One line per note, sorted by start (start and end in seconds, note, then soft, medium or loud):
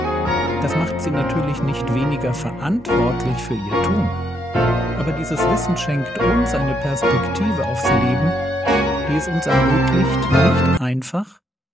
0.00 0.24 D#2 loud
0.00 0.24 D#2 medium
0.00 0.25 F#3 medium
0.00 0.26 F#3 medium
0.00 0.25 C4 medium
0.00 0.25 D#4 medium
0.00 0.27 G#4 medium
0.00 0.11 G#5 loud
0.04 0.28 G#4 medium
0.04 0.26 G#5 loud
0.25 0.68 F1 medium
0.25 0.68 F2 medium
0.25 0.66 F2 loud
0.25 0.68 F3 medium
0.25 0.41 F3 medium
0.25 0.68 F3 medium
0.25 0.69 A#3 medium
0.25 0.69 C#4 medium
0.25 0.49 A#4 medium
0.25 0.46 A#4 medium
0.25 0.41 C#5 medium
0.25 0.47 A#5 loud
0.47 0.57 F4 medium
0.47 0.68 F4 medium
0.47 0.53 F5 medium
0.47 0.55 F5 medium
0.67 1.12 F1 medium
0.67 1.12 F2 medium
0.67 1.12 F3 medium
0.67 0.85 F3 medium
0.67 1.12 A3 medium
0.67 1.13 A3 medium
0.67 1.12 C4 medium
0.67 0.83 D#4 medium
0.67 0.84 D#4 medium
0.67 0.84 A4 medium
0.67 0.75 D#5 medium
0.67 1.01 D#5 medium
1.00 1.12 C4 medium
1.00 1.11 C5 medium
1.00 1.06 C5 medium
1.12 2.64 A#1 medium
1.12 1.52 A#2 medium
1.12 1.56 F3 medium
1.12 1.29 F3 medium
1.12 1.56 A#3 medium
1.12 1.55 A#3 medium
1.12 1.56 A#3 medium
1.12 1.56 C4 medium
1.12 1.58 C4 medium
1.12 1.56 C#4 medium
1.12 1.55 C#4 medium
1.12 1.28 A#4 medium
1.12 1.56 C5 loud
1.12 1.37 C5 medium
1.56 1.65 A#2 medium
1.56 2.65 F3 medium
1.56 2.64 A#3 medium
1.56 2.65 A#3 medium
1.56 2.66 A#3 medium
1.56 2.64 C#4 medium
1.56 2.65 C#4 medium
1.56 2.67 A#4 medium
1.79 1.87 C3 medium
2.01 2.09 C#3 medium
2.01 2.17 F3 medium
2.01 2.16 A#4 medium
2.23 2.44 D#3 medium
2.45 2.66 F3 medium
2.67 2.75 G#2 medium
2.86 3.23 A#1 loud
2.86 3.23 A#2 medium
2.86 3.08 F3 medium
2.86 3.03 A#3 medium
2.86 3.01 C#4 medium
2.86 3.08 C#4 medium
2.86 3.02 F4 medium
2.86 3.08 F4 medium
2.86 3.03 A#4 medium
2.86 3.08 A#4 medium
2.86 3.07 F5 loud
2.86 3.03 F5 medium
2.86 3.07 C#6 medium
3.09 3.30 F#5 loud
3.29 3.50 G#5 loud
3.50 3.71 A#5 loud
3.70 4.06 F1 medium
3.70 4.07 F2 medium
3.70 3.91 F3 medium
3.70 3.86 A#3 medium
3.70 3.91 C#4 medium
3.70 3.87 C#4 medium
3.70 3.86 F4 medium
3.70 3.91 F4 medium
3.70 3.91 A#4 medium
3.70 3.86 A#4 medium
3.70 4.51 A#4 medium
3.70 3.87 F5 medium
3.70 3.92 C#6 loud
3.70 3.91 C#6 medium
3.92 4.12 F5 medium
4.12 4.34 F#5 loud
4.33 4.55 F5 loud
4.54 4.89 A#1 medium
4.54 5.14 A#2 loud
4.54 4.90 A#2 medium
4.54 4.74 F3 medium
4.54 4.70 A3 medium
4.54 4.69 C4 medium
4.54 4.74 C4 medium
4.54 4.74 F4 medium
4.54 4.70 F4 medium
4.54 4.74 A4 medium
4.54 4.69 A4 medium
4.54 4.96 C5 medium
4.54 4.96 D#5 loud
4.54 4.69 F5 medium
4.54 4.74 C6 medium
4.97 5.08 D#5 loud
4.97 5.40 F5 medium
5.08 5.18 C#5 medium
5.16 5.37 D#5 loud
5.37 5.72 A#1 medium
5.37 5.72 A#2 medium
5.37 5.58 F3 medium
5.37 5.52 A3 medium
5.37 5.53 C4 medium
5.37 5.58 C4 medium
5.37 5.57 F4 medium
5.37 5.52 F4 medium
5.37 5.57 A4 medium
5.37 5.52 A4 medium
5.37 5.79 D#5 medium
5.37 5.58 F5 loud
5.37 5.52 F5 medium
5.37 5.57 C6 medium
5.57 5.79 F#5 loud
5.78 6.20 C5 loud
5.78 5.99 F5 medium
5.99 6.19 D#5 loud
6.19 6.54 A#1 loud
6.19 6.54 A#2 medium
6.19 6.34 A#3 medium
6.19 6.39 A#3 medium
6.19 6.34 C#4 medium
6.19 6.39 C#4 medium
6.19 6.39 F4 medium
6.19 6.39 A#4 medium
6.19 6.34 A#4 medium
6.19 7.01 C#5 loud
6.19 6.34 F5 medium
6.19 6.40 F5 loud
6.19 6.39 C#6 medium
6.38 6.59 F#5 loud
6.60 6.81 G#5 loud
6.81 7.02 A#5 loud
7.01 7.36 F1 medium
7.01 7.37 F2 medium
7.01 7.16 A#3 medium
7.01 7.17 A#3 medium
7.01 7.21 A#3 medium
7.01 7.16 C#4 medium
7.01 7.22 C#4 medium
7.01 7.21 F4 medium
7.01 7.21 A#4 medium
7.01 7.16 A#4 medium
7.01 7.46 A#4 medium
7.01 7.16 F5 medium
7.01 7.21 C#6 medium
7.01 7.23 C#6 loud
7.23 7.43 G#5 loud
7.42 9.09 C#5 loud
7.42 7.63 A#5 loud
7.63 7.84 G#5 loud
7.83 8.18 F#1 loud
7.83 8.18 F#2 medium
7.83 7.97 A#3 medium
7.83 7.99 A#3 medium
7.83 8.03 A#3 medium
7.83 7.98 C#4 medium
7.83 8.04 C#4 medium
7.83 8.03 F#4 medium
7.83 7.99 F#4 medium
7.83 8.03 A#4 medium
7.83 7.98 C#5 medium
7.83 8.24 F#5 loud
7.83 8.03 C#6 loud
8.25 8.35 F#5 loud
8.37 8.46 F5 loud
8.45 8.66 F#5 loud
8.65 9.00 C#2 medium
8.65 9.01 C#2 loud
8.65 8.81 A#3 loud
8.65 8.85 A#3 loud
8.65 8.81 A#3 medium
8.65 8.85 C#4 medium
8.65 8.81 C#4 medium
8.65 8.85 F#4 medium
8.65 8.80 F#4 loud
8.65 8.85 A#4 medium
8.65 8.81 C#5 medium
8.65 8.86 G#5 loud
8.65 8.85 C#6 medium
8.86 9.07 A#5 loud
9.07 9.92 C5 loud
9.07 9.27 G#5 loud
9.29 9.49 F#5 loud
9.48 10.28 C2 loud
9.48 10.28 C3 loud
9.48 9.58 G3 medium
9.48 9.63 A#3 loud
9.48 9.59 C4 medium
9.48 9.64 C4 medium
9.48 9.63 E4 medium
9.48 9.58 G4 medium
9.48 9.58 C5 medium
9.48 9.63 C5 medium
9.48 9.70 G5 loud
9.48 9.68 E6 medium
9.60 9.70 A#3 medium
9.60 9.70 E4 medium
9.60 9.70 A#4 medium
9.69 9.80 G3 medium
9.69 9.80 C4 medium
9.69 9.80 G4 medium
9.69 9.80 C5 medium
9.69 9.90 A5 loud
9.80 9.90 A#3 medium
9.80 9.90 E4 medium
9.80 9.90 A#4 medium
9.90 10.00 G3 medium
9.90 10.00 C4 medium
9.90 10.00 G4 medium
9.90 10.32 A#4 loud
9.90 10.00 C5 medium
9.90 10.11 A#5 loud
10.01 10.11 A#3 medium
10.01 10.11 E4 medium
10.01 10.11 A#4 medium
10.11 10.21 G3 medium
10.11 10.21 C4 medium
10.11 10.21 G4 medium
10.11 10.21 C5 medium
10.11 10.31 C6 loud
10.21 10.32 A#3 medium
10.21 10.31 E4 medium
10.21 10.32 A#4 medium
10.31 10.77 F1 loud
10.31 10.77 F2 loud
10.31 10.42 F3 medium
10.31 10.47 A3 loud
10.31 10.47 A3 medium
10.31 10.42 C4 medium
10.31 10.47 C4 medium
10.31 10.41 D#4 medium
10.31 10.46 F4 medium
10.31 10.76 A4 loud
10.31 10.41 C5 medium
10.31 10.47 C5 medium
10.31 10.52 D#6 loud
10.31 10.50 F6 loud
10.41 10.53 A3 medium
10.41 10.53 D#4 medium
10.41 10.52 F4 medium
10.41 10.52 A4 medium
10.51 10.63 F3 medium
10.51 10.63 C4 medium
10.51 10.63 D#4 medium
10.51 10.62 C5 medium
10.51 10.73 A5 loud
10.62 10.74 A3 medium
10.62 10.74 D#4 medium
10.62 10.73 F4 medium
10.62 10.73 A4 medium
10.72 10.77 F3 medium
10.72 10.77 C4 medium
10.72 10.77 D#4 medium
10.72 10.77 C5 medium
10.72 10.77 C5 loud
10.72 10.77 C6 loud